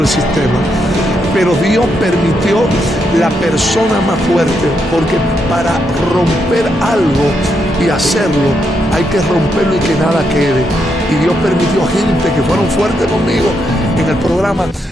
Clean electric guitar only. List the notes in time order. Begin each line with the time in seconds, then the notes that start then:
0.04 F#3 A3 D4 E4
0.34 F#3 A3 D4 E4
0.64 F#3 A3 D4 E4
0.93 F#3 A3 D4 E4
1.23 F#3 A3 D4 E4
1.53 F#3 A3 D4 E4
1.82 F#3 A3 D4 E4
2.12 F#3 A3 D4 E4
2.42 F#3 A3 D4 E4
2.71 F#3 A3 D4 E4
3.00 F#3 A3 D4 E4
3.30 F#3 A3 D4 E4
3.59 E3 A3 B3 E4
3.89 E3 A3 B3 E4
4.18 E3 A3 B3 E4
4.48 E3 A3 B3 E4
4.77 E3 A3 B3 E4
5.06 E3 A3 B3 E4
5.37 E3 B3 C#4 E4
5.66 E3 B3 C#4 E4
5.96 E3 B3 C#4 E4
6.25 E3 B3 C#4 E4
6.55 E3 B3 C#4 E4
6.83 E3 B3 C#4 E4
7.14 F#3 A3 D4 E4
7.44 F#3 A3 D4 E4
7.73 F#3 A3 D4 E4
8.03 F#3 A3 D4 E4
8.33 F#3 A3 D4 E4
8.62 F#3 A3 D4 E4
8.92 F#3 A3 D4 E4
9.22 F#3 A3 D4 E4
9.53 F#3 A3 D4 E4
9.82 F#3 A3 D4 E4
10.12 F#3 A3 D4 E4
10.41 F#3 A3 D4 E4
10.71 E3 A3 B3 E4
11.00 E3 A3 B3 E4
11.30 E3 A3 B3 E4
11.59 E3 A3 B3 E4
11.89 E3 A3 B3 E4
12.19 E3 A3 B3 E4
12.49 E3 B3 C#4 E4
12.78 E3 B3 C#4 E4
13.07 E3 B3 C#4 E4
13.37 E3 B3 C#4 E4
13.68 E3 B3 C#4 E4
13.98 E3 B3 C#4 E4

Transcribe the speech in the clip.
el sistema pero Dios permitió la persona más fuerte, porque para romper algo y hacerlo, hay que romperlo y que nada quede. Y Dios permitió gente que fueron fuertes conmigo en el programa